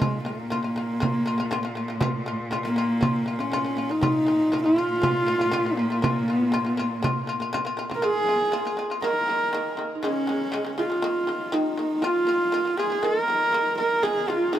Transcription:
Already playing: G#3
0.00 A#2 A#3 F4, frame drum
0.25 A#3 F4
0.40 frame drum
0.50 A#3 F4, frame drum
0.63 A#3 F4
0.76 A#3 F4, frame drum
1.00 A#3 F4, frame drum
1.26 A#3 F4
1.38 A#3 F4, frame drum
1.51 A#3 F4, frame drum
1.63 A#3 F4
1.75 A#3 F4
1.88 A#3 F4
2.01 A#3 F4, frame drum
2.26 A#3 F4
2.40 frame drum
2.51 A#3 F4, frame drum
2.63 A#3 F4
2.76 A#3 F4, frame drum
3.01 A#3 F4, frame drum
3.26 A#3 F4
3.39 A#3 C#4 F4, frame drum
3.52 A#3 F4, frame drum
3.64 A#3 F4
3.77 A#3 F4
3.89 A#3 D#4 F4
4.01 A#2 A#3 F4, frame drum
4.26 A#3 F4
4.40 frame drum
4.52 A#3 F4, frame drum
4.64 A#3 F4
4.76 A#3 F4, frame drum
5.02 A#3 F4, frame drum
5.26 A#3 F4
5.39 A#3 F4, frame drum
5.51 A#3 F4, frame drum
5.65 A#3 F4
5.76 A#3 F4
5.90 A#3 F4
6.02 A#3 F4, frame drum
6.28 A#3 F4
6.34 B3
6.41 frame drum
6.50 A#3 F4, frame drum
6.65 A#3 B3 F4
6.77 A#3 F4, frame drum
6.83 A#3
7.02 A#3 F4, frame drum
7.27 A#3 F4
7.40 A#3 F4, frame drum
7.53 A#3 F4, frame drum
7.65 A#3 F4
7.77 A#3 F4
7.90 A#3 F4, frame drum
7.95 A#4
8.02 A#3 F4 G#4
8.27 A#3 F4
8.52 A#3 F4 G#4
8.65 A#3 F4
8.77 A#3 F4
8.90 A#3 F4
9.02 D#3 A#3 A#4
9.28 D#3 A#3
9.53 D#3 A#3
9.77 D#3 A#3
9.95 D#4
10.03 C#3 G#3 C#4
10.27 C#3 G#3
10.52 C#3 G#3
10.65 C#3 G#3
10.78 C#3 G#3 F4
10.90 C#3 G#3
11.02 D#3 A#3
11.27 D#3 A#3 F4
11.47 F4
11.52 D#3 A#3 D#4
11.77 D#3 A#3
12.02 A#3 F4
12.27 A#3 F4
12.52 A#3 F4
12.65 A#3 F4
12.77 A#3 F4 G#4
12.90 A#3 F4
13.03 D#3 A#3 A#4
13.28 D#3 A#3
13.53 D#3 A#3
13.78 D#3 A#3 A#4
14.03 C#3 G#3 G#4
14.28 C#3 G#3 F4
14.52 C#3 G#3 D#4

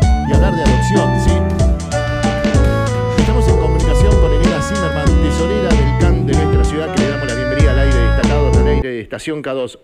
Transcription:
0.02 D2 F#5, kick, closed hi-hat
0.25 A5
0.31 B2 D#4 A4 C5, kick, closed hi-hat
0.54 muted upright bass stroke
0.64 B1, snare, closed hi-hat
0.94 G3 E4 F#4 D5, closed hi-hat
1.26 E2 G3 E4 F#4 D5, closed hi-hat
1.59 E5, kick, closed hi-hat
1.80 closed hi-hat
1.91 A#1 D4 D5 F#5, closed hi-hat
2.23 G5, snare, closed hi-hat
2.43 muted upright bass stroke, snare
2.53 A1 A3 C#4 G4 B4 C#5, kick, closed hi-hat
2.87 B3 B4, closed hi-hat
3.17 B1 A3 A4, snare, closed hi-hat
3.47 A3 F#4 G4 A#4, kick, closed hi-hat
3.57 B4
3.80 G1 B3 B4, closed hi-hat
4.00 kick
4.10 A3 F#4 G4 B4, kick, closed hi-hat
4.43 D#2 C#4 C#5, snare, closed hi-hat
4.75 closed hi-hat
5.05 D2 F#3 B3 D4 E4 B4, kick, closed hi-hat
5.38 closed hi-hat
5.71 B1 A3 A4, snare, closed hi-hat
6.00 E3 G3 D4 F4, kick, closed hi-hat
6.10 F#4
6.31 E2 E3 G3 D4 F#5, closed hi-hat
6.35 G4
6.53 kick
6.64 closed hi-hat
6.86 F#3 F#4
6.97 A#1 D4 D5, snare, closed hi-hat
7.29 closed hi-hat
7.59 A1 C#4 C#5, kick, closed hi-hat
7.91 closed hi-hat
8.22 B1 A3 A4, snare, closed hi-hat
8.53 G3 B3 F#4 A4, kick, closed hi-hat

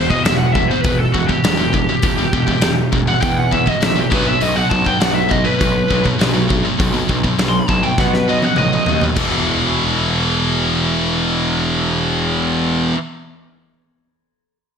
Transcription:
Already playing: E1 E2 B2
0.09 E2 B2 D#5, kick
0.23 E1 E2 B2 E5, snare, open hi-hat
0.38 F#5
0.53 E2 B2 E5, kick
0.68 E2 B2 C5
0.82 E1 E2 B2 B4, kick, open hi-hat
0.98 A4
1.13 E1 E2 B2 F#4, kick
1.27 E2 B2 G4, kick
1.44 E1 E2 B2, snare, open hi-hat
1.57 E2 B2
1.73 E2 B2, kick
1.89 E2 B2
2.02 E1 E2 B2, kick, open hi-hat
2.18 E2 B2
2.33 E1 E2 B2, kick
2.47 E2 B2, kick
2.61 E1 E2 B2, snare, open hi-hat
2.92 E1 E2 B2, kick
3.07 E2 B2 F#5
3.21 E2 B2 G5, kick, open hi-hat
3.38 F#5
3.51 E2 B2 E5, kick
3.66 E2 B2 D#5, kick
3.81 A#1 E2 B2 E5, snare, open hi-hat
3.96 E2 B2 G4
4.10 B1 B2 F#3 B3 B4, kick
4.26 B2 F#3 E5
4.40 B1 B2 F#3 D#5, open hi-hat
4.56 B2 F#3 F#5
4.69 B1 B2 F#3 A5, kick
4.84 B2 F#3 G5, kick
5.00 B1 B2 F#3 F#5, snare, open hi-hat
5.14 E5
5.29 B2 F#3 D#5, kick
5.45 B2 F#3 B4
5.60 B1 B2 F#3, kick, open hi-hat
5.90 B1 B2 F#3, kick
6.04 B2 F#3, kick
6.19 B1 B2 F#3, snare, open hi-hat
6.34 B2 F#3
6.49 B2 F#3, kick
6.65 B2 F#3
6.79 B1 B2 F#3, kick, open hi-hat
6.94 B2 F#3
7.09 B1 B2 F#3, kick
7.23 B2 F#3, kick
7.39 B1 B2 F#3, snare, open hi-hat
7.49 C6
7.59 B5
7.68 B1 B2 F#3 A5, kick
7.83 B2 F#3 G5
7.98 B2 F#3 F#5, kick, snare
8.14 B4, snare
8.28 B2 F#3 D#5
8.42 B2 F#3 F#5, high tom
8.56 A1 B2 F#3 D#5, mid tom
8.73 B2 F#3
8.86 D#2 B2 F#3, floor tom
9.01 B2 F#3, floor tom
9.16 E1 E2 B2 E3, kick, crash

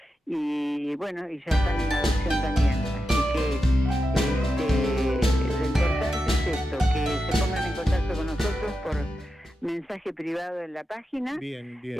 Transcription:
1.50 G1 G2 D3 G3 B3 D4 G4 B4 G5, kick, snare
1.54 D5
1.76 G3 B3 D4 B4, snare
1.90 A5
2.02 G1 G3 B3 D4 B4, kick, snare, hi-hat pedal
2.29 G3 B3 D4 B4 G5, snare
2.56 A1 G2 D3 G3 B3 D4 B4 E5, kick, snare
2.71 snare
2.83 G3 B3 D4 B4, snare
3.09 B1 G3 B3 D4 B4 D5, kick, snare, hi-hat pedal
3.35 G3 B3 D4 B4 C5, snare
3.50 snare
3.62 C2 C3 G3 C4 E4 C5, kick, snare
3.85 C5 F#5
3.90 C4 E4 G5, snare
4.03 E5
4.15 G3 C4 E4 G4 B4 C5 D5, kick, snare, hi-hat pedal
4.28 B4
4.37 C5
4.43 C4 E4 D5 E5, snare
4.56 C#5, snare
4.68 B1 C3 G3 C4 E4 C5, kick, snare
4.83 A4, snare
4.95 C4 E4 G4 C5, snare
5.08 B4
5.21 C2 G3 C4 E4 A4 C5, kick, snare, hi-hat pedal
5.48 C4 E4 A4 C5, snare
5.63 snare
5.75 D2 D3 A3 D4 F#4 G4 A4 D5 E5, kick, snare
5.95 F#4
6.01 D4 F#4 A4 D5, snare
6.13 E5
6.26 A3 D4 F#4, kick, snare, hi-hat pedal
6.53 D4 F#4 A4 F#5, snare
6.80 A1 D3 A3 D4 F#4 A4 F#5, kick, snare
7.06 F#4 A4 E5, snare
7.10 D4
7.31 A3 D4 F#4 F#5, kick, snare, hi-hat pedal
7.56 A4 G5, snare
7.61 D4 F#4
7.74 snare
7.86 G1 G2 D3 G3 D4 G4 B4, kick, snare
8.12 G3 D4 G4 B4, snare
8.27 snare
8.38 G3 D4 F#4 G4 A4 B4 D5, kick, snare, hi-hat pedal
8.53 B4
8.60 G4 C#5
8.64 G3 D4 G4 B4 D5, snare
8.92 D2 G2 D3 G3 D4 G4 B4, kick, snare
9.18 G3 D4 G4 B4, snare
9.44 G3 D4 G4 B4, kick, snare, hi-hat pedal
9.72 G3 D4 G4 B4, snare
9.85 snare

